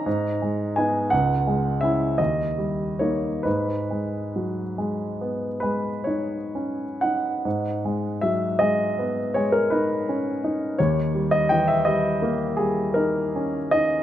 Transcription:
<<
  \new Staff \with { instrumentName = "Grand piano" } { \time 9/8 \key gis \minor \tempo 4. = 54 ais''4 gis''8 fis''4 e''8 dis''4 cis''8 | b'2~ b'8 b'8 cis''4 fis''8~ | fis''4 e''8 dis''4 cis''16 ais'16 b'4. | cis''8. dis''16 g''16 e''16 dis''4 gis'8 ais'4 dis''8 | }
  \new Staff \with { instrumentName = "Grand piano" } { \clef bass \time 9/8 \key gis \minor gis,8 gis8 <b dis'>8 cis,8 gis8 <cis' e'>8 dis,8 g8 <ais dis'>8 | gis,8 gis8 fis8 gis8 b8 gis8 dis'8 cis'8 dis'8 | gis,8 gis8 fis8 gis8 b8 gis8 dis'8 cis'8 dis'8 | dis,8 g8 e8 g8 ais8 g8 dis'8 cis'8 dis'8 | }
>>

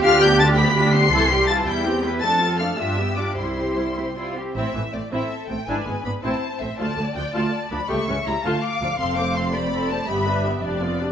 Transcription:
<<
  \new Staff \with { instrumentName = "Violin section" } { \time 6/8 \key c \major \tempo 4. = 109 f'''8 g'''8 a'''8 b'''4 c''''8~ | c''''4 a'''8 g'''4 r8 | a'''4 f'''8 e'''4 d'''8 | c'''2~ c'''8 r8 |
\key a \minor e''4 d''8 e''4 g''8 | gis''4 b''8 a''4 e''8 | a''4 g''8 a''4 b''8 | cis'''4 bes''8 a''8 d'''4 |
\key g \mixolydian c'''8 d'''8 c'''8 b''4 a''8 | b''4 r2 | }
  \new Staff \with { instrumentName = "Violin section" } { \time 6/8 \key c \major f''8 g''8 a''8 b''4 c'''8~ | c'''4 a''8 g''4 r8 | a''4 f''8 e''4 d''8 | c''2~ c''8 r8 |
\key a \minor r4. a'4. | b'4. c''4. | d''2. | e''4. f''4.~ |
\key g \mixolydian f''4. d''4. | e''4. d''4. | }
  \new Staff \with { instrumentName = "Viola section" } { \time 6/8 \key c \major <d' f'>8 <b d'>8 <d' f'>8 <b d'>8 <d' f'>8 <b d'>8 | <e e'>8 <g g'>8 <e e'>8 <g e'>8 <c' g'>8 <g e'>8 | <a d'>8 <c' f'>8 <a d'>8 <d' f'>8 <b g'>8 <d' f'>8 | <g e'>8 <c' g'>8 <g e'>8 <c' g'>8 <g e'>8 <c' g'>8 |
\key a \minor <c' e'>8 <e a>8 <a c'>8 <c' e'>8 r8 <a c'>8 | <d' e'>8 <gis b>8 <b d'>8 <c' e'>8 r8 <a c'>8 | <a f'>8 <d a>8 <f d'>8 <a f'>8 r8 <f d'>8 | <a g'>8 <e cis'>8 <g e'>8 <a f'>8 r8 <f d'>8 |
\key g \mixolydian <c' a'>8 <a c''>8 <c' a'>8 <a c''>8 <c' a'>8 <a c''>8 | <b g'>8 <d' b'>8 <b g'>8 <d' g'>8 <b f'>8 <d' g'>8 | }
  \new Staff \with { instrumentName = "Cello section" } { \clef bass \time 6/8 \key c \major g'2. | a'8 g'8 f'8 e'8 g'8 b'8 | a'4. g'4. | e'4. e'8 f'8 g'8 |
\key a \minor a,8 a,8 a,8 a,8 r8 a,8 | gis,8 gis,8 gis,8 a,8 r8 a,8 | d,8 d,8 d,8 d,8 r8 d,8 | cis,8 cis,8 cis,8 d,8 r8 d,8 |
\key g \mixolydian f,2. | g,4. f,4. | }
  \new Staff \with { instrumentName = "Double bass section" } { \clef bass \time 6/8 \key c \major d,2. | c,4. e,4. | f,4. g,4. | c,2~ c,8 r8 |
\key a \minor a,,8 a,,8 a,,8 a,,8 r8 a,,8 | gis,,8 gis,,8 gis,,8 a,,8 r8 a,,8 | d,8 d,8 d,8 d,8 r8 d,8 | cis,8 cis,8 cis,8 d,8 r8 d,8 |
\key g \mixolydian f,,2. | g,,4. f,,4. | }
>>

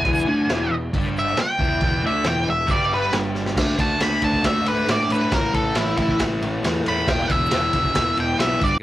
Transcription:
<<
  \new Staff \with { instrumentName = "Lead electric guitar" } { \time 4/4 \key d \lydian \tempo 4 = 137 gis''4. r4 e''8 g''4~ | g''8 e''8 g''8 e''8 d''8 b'8 r4 | r8 a''8 b''8 a''8 e''8 b'8 d''8 b'8 | ais'8 a'8 e'8 e'8 r4. b''8 |
g''8 e''2 g''8 e''8 d''8 | }
  \new Staff \with { instrumentName = "Overdriven electric guitar" } { \clef bass \time 4/4 \key d \lydian <e, e>8 <d d'>8 <e, e>8 e,8 <g, g>4 r8 <e, e>8 | <e, e>8 <d d'>8 <e, e>8 e,8 <g, g>4 <g, g>4 | <d a d'>8 <d a d'>8 <d a d'>8 <d a d'>8 <d a d'>8 <d a d'>8 <d a d'>8 <d a d'>8 | <a, e a>8 <a, e a>8 <a, e a>8 <a, e a>8 <a, e a>8 <a, e a>8 <a, e a>8 <a, e a>8 |
<e, b, e>8 <e, b, e>8 <e, b, e>8 <e, b, e>8 <e, b, e>8 <e, b, e>8 <e, b, e>8 <g, d g>8 | }
  \new Staff \with { instrumentName = "Picked electric bass" } { \clef bass \time 4/4 \key d \lydian e,,8 d,8 e,,8 e,,8 g,,4 r8 e,,8 | e,,8 d,8 e,,8 e,,8 g,,4 g,,4 | d,8 d,8 d,8 d,8 d,8 d,8 a,8 a,8 | a,,8 a,,8 a,,8 a,,8 a,,8 a,,8 e,8 e,8 |
e,,8 e,,8 e,,8 e,,8 e,,8 e,,8 b,,8 g,,8 | }
  \new DrumStaff \with { instrumentName = "Drums" } \drummode { \time 4/4 <cymc bd>4 <cymc sn>4 <cymc bd>4 <cymc sn>8 bd8 | <cymc bd>4 <cymc sn>4 <cymc bd>4 <cymc sn>8 sn16 sn16 | <cymc bd sn>8 <bd cymr>8 <cymr sn>8 <bd cymr>16 bd16 <bd cymr sn>8 cymr8 <cymr sn>8 cymr8 | <bd cymr sn>8 <bd cymr>8 <cymr sn>8 <bd cymr>16 bd16 <bd cymr sn>8 cymr8 <cymr sn>8 cymr8 |
<cymc bd sn>8 <bd cymr>8 <cymr sn>8 <bd cymr>16 bd16 <bd cymr sn>8 cymr8 <cymr sn>8 <bd cymr>8 | }
>>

